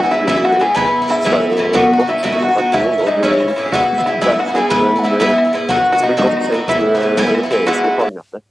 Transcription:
0.00 E4 F#4 F#5
0.05 E3 B3
0.11 G#2 E3 B3 E4 E5, bodhran
0.27 G#2 E3 B3 E4 E5, bodhran
0.36 E3 B3 E4
0.45 F#4 F#5, bodhran
0.52 E3 B3 E4
0.60 G#2 E3 B3 E4 G#4 G#5, bodhran
0.75 G#2 E3 B3 E4 B4 B5, bodhran
0.85 E3 B3 E4
1.02 E3 B3 E4
1.08 G#2 E3 B3 E4 E5, bodhran
1.24 G#2 E3 B3 E4 E5, bodhran
1.34 E3 B3 E4
1.50 E3 B3 E4
1.57 G#2 E3 B3 E4, bodhran
1.73 B2 D#3 B3 F#4 F#5, bodhran
1.82 D#3 B3 F#4
1.93 F#4
2.00 D#3 B3 F#4
2.07 B2 D#3 B3 E4 F#4 E5, bodhran
2.23 B2 D#3 B3 E4 F#4 E5, bodhran
2.32 D#3 B3 F#4
2.42 F#4 F#5, bodhran
2.48 D#3 B3 F#4
2.57 B2 D#3 B3 F#4 F#5, bodhran
2.72 A2 E3 C#4 E4 E5, bodhran
2.81 E3 C#4 E4
2.98 E3 C#4 E4
3.06 A2 E3 C#4 D#4 E4 D#5, bodhran
3.22 A2 E3 C#4 E4 C#5, bodhran
3.32 E3 C#4 E4
3.40 bodhran
3.48 E3 C#4 E4
3.56 A2 E3 C#4 E4, bodhran
3.66 G#4
3.72 G#2 E3 B3 E4 F#4 F#5, bodhran
3.81 E3 B3 E4
3.98 E3 B3 E4
4.06 G#2 E3 B3 E4 E5, bodhran
4.21 G#2 E3 B3 E4 E5, bodhran
4.31 E3 B3 E4
4.39 F#4 F#5, bodhran
4.47 E3 B3 E4
4.55 G#2 E3 B3 E4 G#4 G#5, bodhran
4.69 G#2 E3 B3 E4 B4 B5, bodhran
4.79 E3 B3 E4
4.96 E3 B3 E4 F#5
5.03 G#2 E3 B3 E4 E5
5.19 G#2 E3 B3 E4 E5, bodhran
5.29 E3 B3 E4
5.38 bodhran
5.45 E3 B3 E4
5.53 G#2 E3 B3 E4, bodhran
5.68 A2 D#3 B3 F#4 F#5, bodhran
5.77 D#3 B3 F#4
5.82 F#4
5.92 D#3 B3 F#4
6.01 A2 D#3 B3 D#4 F#4 D#5, bodhran
6.17 A2 D#3 B3 D#4 F#4 D#5, bodhran
6.26 D#3 B3 D#4 F#4
6.37 bodhran
6.41 B3 D#4 F#4
6.45 D#3
6.52 A2 D#3 B3 F#4, bodhran
6.68 G#2 E3 B3 E4 E5, bodhran
6.78 E3 B3 E4
6.95 E3 B3 E4
7.01 G#2 E3 B3 E4, bodhran
7.17 G#2 E3 B3 E4, bodhran
7.27 E3 B3 E4
7.35 bodhran
7.43 E3 B3 E4
7.51 G#2 E3 B3 E4, bodhran
7.67 G#2 E3 B3 E4 F#4 F#5
7.84 F#4
7.99 G#2 E3 B3 E4 E5

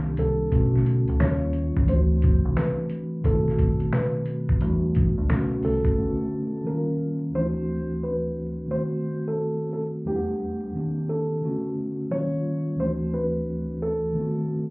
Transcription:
Already playing: C2 D#3 A#3 C4 D4 G4
0.17 C2 A4, closed hi-hat
0.50 B1 D3 A3 B3 C#4, kick, closed hi-hat
0.55 F#4
0.76 snare
0.86 closed hi-hat
1.08 C#2, closed hi-hat
1.19 D#2 D#3 G3 A#3 C#4 C#5, finger snap, snare, closed hi-hat
1.23 F4
1.53 closed hi-hat
1.77 C2, kick
1.85 E3 A3, closed hi-hat
1.89 D2 C4 D4 C5
1.93 F#4
2.22 kick, closed hi-hat
2.45 C2
2.57 B4, finger snap, snare, closed hi-hat
2.90 closed hi-hat
3.21 B1 D#3 A3, kick, closed hi-hat
3.25 B3 C4 A4
3.30 E4
3.36 F#4
3.48 snare
3.59 kick, closed hi-hat
3.80 closed hi-hat
3.93 B4, finger snap, snare, closed hi-hat
4.26 closed hi-hat
4.49 kick
4.59 E2 G3 A3 B3 D4, closed hi-hat
4.64 F#4
4.95 kick, closed hi-hat
5.18 D2
5.27 B1 D3 A3 B3 C#4, finger snap, snare, closed hi-hat
5.31 F#4
5.63 C2 A4, open hi-hat
5.85 kick, closed hi-hat
5.95 D3 A3 B3 C#4
6.00 F#4
6.64 D#3 G3 A#3 C#4 A#4
6.68 D#4
6.75 F4
7.30 D2 E3 A3
7.35 C4 D4 E4 C5
7.45 F#4
8.03 B4
8.66 D#3 A3
8.70 B3 C4 C5
8.75 F#4
9.28 A4
9.73 A4
10.05 E2 G3 A3 B3 D4 G4
10.09 E4
10.15 F#5
10.73 D#3 A#3 C4 D4
10.77 G4
11.09 A4
11.41 D3 A3 B3 C#4
11.45 F#4
12.10 D#3 F#3 A#3 C#4 C#5
12.14 G3 F4
12.76 D2 E3 A3
12.80 C4 D4 C5
12.84 F#4
13.14 B4
13.82 A4
14.12 D#3 A3
14.16 B3 C4
14.21 F#4

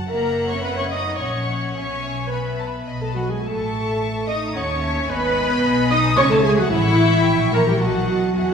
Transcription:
0.10 F#1 A#3 A#4 E5 F#5 A#5
0.50 C#4 C#5 C#6
0.63 B3 B4 B5
0.78 C#4 C#5 C#6
0.91 D#4 D#5 D#6
1.19 A#1 C#4 C#5 E5 F#5 C#6
1.74 B1 C#4 C#5 E5 G#5 C#6
2.30 B3 B4 E5 G#5 B5
2.59 A5
2.87 B1 D#5 B5
3.01 A3 A4 A5
3.14 F#3 F#4 F#5
3.29 G#3 G#4 G#5
3.43 A1 A3 A4 E5 A5 C#6
4.27 D#4 D#5 D#6
4.54 D#2 C#4 C#5 F#5 A5 C#6
4.82 E5
5.08 G#1 B3 B4 D#5 G#5 B5
5.63 B1
5.90 D#4 D#5 D#6
6.17 C#2 C#4 C#5 E5 G#5 C#6
6.31 A3 A4 A5
6.45 G#3 G#4 G#5
6.58 F#3 F#4 F#5
6.71 A1 E3 E4 E5 F#5 C#6
7.25 A#1 G5 C#6
7.52 A#3 A#4 E5 A#5
7.67 G3 G4 G5
7.80 B1 F#3 F#4 D#5 F#5 A5
8.35 E2 F#3 F#4 E5 F#5 G#5

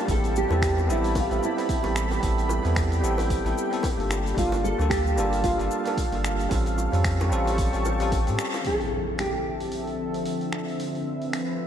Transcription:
Already playing: G4 A5
0.05 A1 G3 B3 C4 E4 A4 B5, kick, open hi-hat, high bongo, shaker
0.11 A4
0.24 open hi-hat, shaker
0.36 G4, shaker
0.48 E2 G3 B3 C4 E4 A4, high bongo, shaker
0.62 finger snap, kick, open hi-hat, shaker
0.78 high bongo, shaker
0.87 A1 G3 B3 C4 E4 A4, shaker
0.92 E4
1.04 open hi-hat, shaker
1.15 F4, kick, open hi-hat, high bongo, shaker
1.29 A1 G3 B3 C4 E4 A4, open hi-hat, shaker
1.43 E4, high bongo, shaker
1.56 G3 B3 C4 E4 A4, open hi-hat, shaker
1.69 kick, open hi-hat, shaker
1.83 A1 G3 B3 C4 E4 A4, open hi-hat, high bongo
1.96 finger snap, shaker
2.11 open hi-hat, high bongo, shaker
2.20 A1 G3 B3 C4 E4 A4 G5, kick, open hi-hat, shaker
2.38 open hi-hat, shaker
2.49 high bongo, shaker
2.62 E2 G3 B3 C4 E4 A4, open hi-hat, shaker
2.75 finger snap, kick, open hi-hat, high bongo, shaker
2.92 open hi-hat, shaker
3.01 A1 G3 B3 C4 E4 A4, shaker
3.18 open hi-hat, high bongo, shaker
3.30 kick, open hi-hat, shaker
3.44 A1 G3 B3 C4 E4 A4, open hi-hat, high bongo, shaker
3.58 shaker
3.70 G3 B3 C4 E4 A4, open hi-hat, shaker
3.83 kick, open hi-hat, high bongo, shaker
3.97 G1 G3 A#3 D4 F4 A4, open hi-hat
4.09 F5 A5, finger snap, high bongo, shaker
4.26 open hi-hat, shaker
4.34 G1 G3 A#3 D4 F4 A4, kick, open hi-hat, shaker
4.39 F4
4.52 open hi-hat, high bongo, shaker
4.64 A4, shaker
4.78 D2 G3 A#3 D4 F4 A4, high bongo, shaker
4.90 G4, finger snap, kick, open hi-hat, shaker
5.07 shaker
5.16 G1 G3 A#3 D4 F4 A4, high bongo, shaker
5.33 open hi-hat, shaker
5.44 F4, kick, open hi-hat, high bongo, shaker
5.57 G1 G3 A#3 D4 F4 A4, open hi-hat, shaker
5.71 shaker
5.85 G3 A#3 D4 F4 A4, open hi-hat, high bongo, shaker
5.97 kick, open hi-hat, shaker
6.12 G1 G3 A#3 D4 F4 A4, open hi-hat, high bongo
6.24 finger snap, shaker
6.39 open hi-hat, shaker
6.49 A1 G3 C4 C#4 F4 G4 A4 A5 C#6, kick, open hi-hat, high bongo, shaker
6.66 open hi-hat, shaker
6.78 high bongo, shaker
6.92 F2 G3 C4 C#4 F4 A4, open hi-hat, shaker
7.04 finger snap, kick, open hi-hat, shaker
7.20 open hi-hat, high bongo, shaker
7.29 A1 G3 C4 C#4 F4 A4, shaker
7.47 open hi-hat, high bongo, shaker
7.58 kick, open hi-hat, shaker
7.72 A1 G3 C4 C#4 F4 A4, open hi-hat, shaker
7.85 high bongo, shaker
8.00 G3 C4 C#4 F4 A4, open hi-hat, shaker
8.12 kick, open hi-hat, high bongo, shaker
8.26 A2 G3 C4 C#4 F4, open hi-hat, shaker
8.30 A4
8.39 finger snap, shaker
8.54 open hi-hat, high bongo, shaker
8.62 F3 C4 D4, open hi-hat, impact
8.66 D3 F3 C4 E4 A4 E5
8.81 open hi-hat
9.19 G4, finger snap, open hi-hat
9.61 open hi-hat
9.72 open hi-hat
9.87 open hi-hat
10.14 open hi-hat
10.26 open hi-hat
10.41 open hi-hat
10.53 finger snap
10.68 open hi-hat
10.79 B4, open hi-hat
10.95 open hi-hat
11.22 open hi-hat
11.33 finger snap, open hi-hat

